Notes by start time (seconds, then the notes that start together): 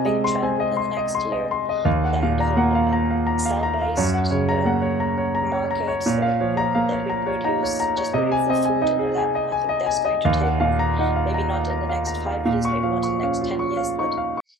Already playing: C3 D#5 G#5
0.05 G#3 D#5
0.24 C6
0.43 C4 G#5
0.60 D#5
0.77 C6
0.97 D#5
1.15 C6
1.32 D#5
1.51 C6
1.69 D#5
1.85 D#2 F5
2.04 F#5
2.22 A#2 F5
2.40 A#5
2.57 A#3 F#5
2.75 F5
2.93 A#5
3.11 F5
3.27 A#5
3.45 F5
3.63 A#5
3.82 F5
3.97 F#2 C#5
4.14 F#5
4.31 C#3 C#5
4.49 A#5
4.65 A#3 F#5
4.82 C#5
5.00 A#5
5.18 C#5
5.35 A#5
5.53 C#5
5.71 A#5
5.87 C#5
6.06 A#2 C#5
6.22 F5
6.40 F3 C#5
6.57 A#5
6.75 A#3 F5
6.91 C#5
7.10 A#5
7.26 C#5
7.44 D#4 A#5
7.63 C#5
7.80 A#5
7.97 C#5
8.13 C3 D#5
8.32 G#5
8.49 C4 D#5
8.65 G#5
8.81 D#4 D#5
8.99 G#4
9.17 G#5
9.35 D#5
9.52 G#5
9.69 D#5
9.86 G#5
10.05 D#5
10.25 D#2 F5
10.42 F#5
10.60 A#2 F5
10.79 A#5
10.99 D#4 F#5
11.16 F5
11.34 A#5
11.53 F5
11.70 A#5
11.89 F5
12.07 A#5
12.27 F5
12.45 A#2 F5
12.65 C#6
12.83 F3 F5
13.03 C#6
13.23 C#4 F5
13.41 F4
13.59 C#6
13.77 F5
13.98 D#4 C#6
14.18 F5
14.37 C#6